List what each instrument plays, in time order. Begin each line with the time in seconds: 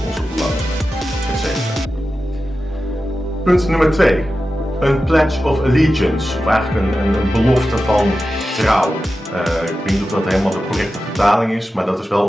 0.07 808-style bass A1, analog polysynth A3 C4 D4 G4 A4, synth pluck A4
0.17 808-style bass A1, synth pluck B4, kick, cross-stick, closed hi-hat
0.38 vibraphone D5, snare, closed hi-hat
0.49 808-style bass A1, analog polysynth A3 C4 D4 G4 B4, synth pluck B4
0.59 808-style bass A1, analog polysynth A3 C4 D4 G4 B4, synth pluck B4, closed hi-hat
0.80 808-style bass A1, analog polysynth A3 D4, synth pluck D5, kick, closed hi-hat
0.91 808-style bass A1, analog polysynth A3 C4 D4 G4 C5, synth pluck C5, vibraphone G5
1.01 808-style bass A1, analog polysynth A3 C4 D4 G4 B4, synth pluck B4, snare, closed hi-hat
1.12 808-style bass A1, analog polysynth A3 C4 D4 G4 B4, synth pluck B4
1.22 vibraphone G5, closed hi-hat
1.34 808-style bass A1, analog polysynth A3 C4 D4 G4 C5, synth pluck C5
1.44 vibraphone E5, snare, closed hi-hat
1.55 808-style bass A2, analog polysynth A3 C4 D4 G4 A4, synth pluck A4, snare
1.65 open hi-hat
1.76 808-style bass A1, analog polysynth A3 C4 D4 G4 A4, synth pluck A4, snare
1.84 808-style bass G1, analog synth pad D3 G3 B3 E4 G4, felt piano G3 D4 E4 A4 B4, analog polysynth D4 G4 B4 E5 G5, downlifter
2.18 analog polysynth D4 G4 B4 E5 G5
2.28 analog polysynth D4 G4 B4 E5 G5
2.49 analog polysynth D4 G4 B4 E5 B5
2.60 analog polysynth D4 G4 B4 E5 A5
2.70 analog polysynth D4 G4 B4 E5 G5
2.82 analog polysynth D4 G4 B4 E5 G5
2.90 felt piano G3 D4 E4 A4
2.94 felt piano B4
3.03 analog polysynth D4 G4 B4 E5 A5
3.13 closed hi-hat
3.24 analog polysynth D4 G4 B4 E5 G5
3.45 analog polysynth D4 G4 B4 E5 G5
3.53 808-style bass G1, felt piano G3 D4 E4 A4 B4, analog polysynth D4 G4 B4 E5 G5, closed hi-hat
3.76 closed hi-hat
3.87 analog polysynth D4 G4 B4 E5 G5
3.97 analog polysynth D4 G4 B4 E5 G5, closed hi-hat
4.18 analog polysynth D4 G4 B4 E5 B5, closed hi-hat
4.30 analog polysynth D4 G4 B4 E5 A5
4.39 analog polysynth D4 G4 B4 E5 G5, closed hi-hat
4.50 analog polysynth D4 G4 B4 E5 G5
4.59 felt piano G3 D4 E4 A4 B4, closed hi-hat
4.71 analog polysynth D4 G4 B4 E5 A5
4.82 closed hi-hat
4.93 analog polysynth C4 G4 A4 E5 G5
5.02 808-style bass C2, felt piano C3 C4 E4 A4 D5, analog synth pad C3 G3 A3 G4, closed hi-hat
5.14 analog polysynth C4 G4 A4 E5 G5
5.22 felt piano C3 C4 E4 A4, analog polysynth C4 G4 A4 E5 G5, closed hi-hat
5.26 felt piano D5
5.45 closed hi-hat
5.56 analog polysynth C4 G4 A4 E5 G5
5.66 analog polysynth C4 G4 A4 E5 G5, closed hi-hat
5.87 analog polysynth C4 G4 A4 E5 C6, closed hi-hat
5.98 analog polysynth C4 G4 A4 E5 A5
6.08 analog polysynth C4 G4 A4 E5 G5, closed hi-hat
6.19 analog polysynth C4 G4 A4 E5 G5
6.27 felt piano C3 C4 E4 A4, closed hi-hat
6.31 felt piano D5
6.41 analog polysynth C4 G4 A4 E5 A5
6.51 closed hi-hat
6.62 analog polysynth C4 G4 A4 E5 G5
6.71 808-style bass C2, analog synth pad A4, closed hi-hat
6.83 analog polysynth C4 G4 A4 E5 G5
6.91 felt piano C3 C4 E4 A4 D5, analog polysynth C4 G4 A4 E5 G5, closed hi-hat
7.14 closed hi-hat
7.25 analog polysynth C4 G4 A4 E5 G5
7.35 analog polysynth C4 G4 A4 E5 G5, closed hi-hat
7.56 analog polysynth C4 G4 A4 E5 C6, closed hi-hat
7.67 analog polysynth C4 G4 A4 E5 A5
7.77 analog polysynth C4 G4 A4 E5 G5, closed hi-hat, reverse cymbal
7.88 analog polysynth C4 G4 A4 E5 G5
7.98 felt piano C3 C4 E4 A4 D5, analog polysynth C4 G4 A4 E5 G5, closed hi-hat
8.20 closed hi-hat
8.31 analog polysynth C4 G4 A4 E5 A5
8.40 felt piano C3 C4 E4 A4 D5, closed hi-hat
8.52 analog polysynth C4 G4 A4 E5 A5
8.60 808-style bass G1, analog synth pad D3 G3 B3 E4, analog polysynth E3 B3 D4, felt piano G3 D4 E4 A4, kick, snare, closed hi-hat
8.64 felt piano B4
8.83 closed hi-hat
8.94 808-style bass G1, analog polysynth E3 B3 D4 G4 B4
9.04 kick, snare, closed hi-hat
9.25 808-style bass G1, analog polysynth E3 B3 D4 G4 E5, closed hi-hat
9.36 808-style bass G1, analog polysynth E3 B3 D4 G4 D5
9.46 kick, snare, closed hi-hat
9.57 808-style bass G1, analog polysynth E3 B3 D4 G4 B4
9.65 felt piano G3 D4 E4 A4, closed hi-hat
9.69 felt piano B4
9.79 808-style bass G1, analog polysynth E3 B3 D4 G4 D5
9.89 kick, snare, closed hi-hat
10.00 808-style bass G1, analog polysynth E3 B3 D4 G4 A4
10.10 closed hi-hat
10.21 808-style bass G1, analog polysynth E3 B3 D4 G4 A4
10.29 analog polysynth E3 B3 D4 G4, felt piano G3 D4 E4 A4, kick, snare, closed hi-hat
10.33 felt piano B4
10.52 closed hi-hat
10.63 808-style bass G1, analog polysynth E3 B3 D4 G4 B4
10.73 analog polysynth E3 B3 D4 G4 B4, kick, snare, closed hi-hat
10.94 808-style bass G1, analog polysynth E3 B3 D4 G4 E5, closed hi-hat
11.06 808-style bass G1, analog polysynth E3 B3 D4 G4 D5
11.15 kick, snare, closed hi-hat
11.26 808-style bass G1, analog polysynth E3 B3 D4 G4 B4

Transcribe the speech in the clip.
onze belangen, etc. Punt nummer 2. Een pledge of allegiance, of eigenlijk een, een, een belofte van trouw. Uh, ik weet niet of dat helemaal de correcte vertaling is, maar dat is wel